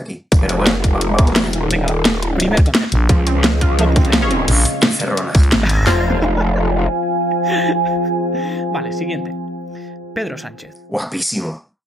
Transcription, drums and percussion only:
0.32 kick loud
0.32 closed hi-hat loud
0.49 closed hi-hat medium
0.67 snare loud
0.67 closed hi-hat loud
0.84 kick medium
0.84 closed hi-hat medium
1.01 closed hi-hat medium
1.19 kick loud
1.19 closed hi-hat medium
1.27 closed hi-hat soft
1.36 snare loud
1.36 closed hi-hat loud
1.45 snare soft
1.53 closed hi-hat medium
1.71 closed hi-hat loud
1.88 closed hi-hat medium
2.05 snare loud
2.05 closed hi-hat loud
2.23 closed hi-hat medium
2.40 closed hi-hat medium
2.57 kick loud
2.57 closed hi-hat medium
2.66 closed hi-hat soft
2.75 snare loud
2.75 closed hi-hat loud
2.83 snare soft
2.92 closed hi-hat medium
3.09 kick loud
3.09 closed hi-hat loud
3.27 closed hi-hat medium
3.44 snare loud
3.44 closed hi-hat loud
3.61 kick medium
3.61 closed hi-hat medium
3.79 closed hi-hat medium
3.96 kick loud
3.96 closed hi-hat medium
4.05 closed hi-hat soft
4.13 snare loud
4.13 closed hi-hat medium
4.22 snare soft
4.31 closed hi-hat medium
4.48 closed hi-hat loud
4.65 closed hi-hat medium
4.83 snare loud
4.83 closed hi-hat loud
5.00 closed hi-hat medium
5.17 closed hi-hat medium
5.35 kick loud
5.35 closed hi-hat medium
5.43 closed hi-hat soft
5.52 snare loud
5.52 closed hi-hat medium
5.61 snare soft
5.69 closed hi-hat medium
5.87 snare loud
5.87 clap medium
5.87 floor tom loud

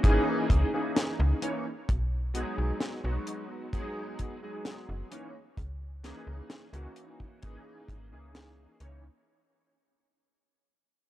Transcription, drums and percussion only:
0.04 kick loud
0.04 closed hi-hat medium
0.50 kick medium
0.50 closed hi-hat medium
0.96 snare loud
0.96 closed hi-hat medium
1.42 closed hi-hat medium
1.89 kick loud
1.89 closed hi-hat medium
2.35 closed hi-hat medium
2.81 snare loud
2.81 closed hi-hat medium
3.27 closed hi-hat medium
3.73 kick loud
3.73 closed hi-hat medium
4.19 kick medium
4.19 closed hi-hat medium
4.65 snare loud
4.65 closed hi-hat medium
5.12 closed hi-hat medium
5.57 kick loud
5.57 closed hi-hat medium
6.04 snare medium
6.04 closed hi-hat medium
6.50 snare loud
6.50 closed hi-hat medium
6.74 closed hi-hat medium
6.96 closed hi-hat medium
7.20 kick medium
7.42 kick medium
7.42 closed hi-hat medium
7.89 kick medium
7.89 closed hi-hat medium
8.35 snare loud
8.35 closed hi-hat medium
8.80 closed hi-hat medium

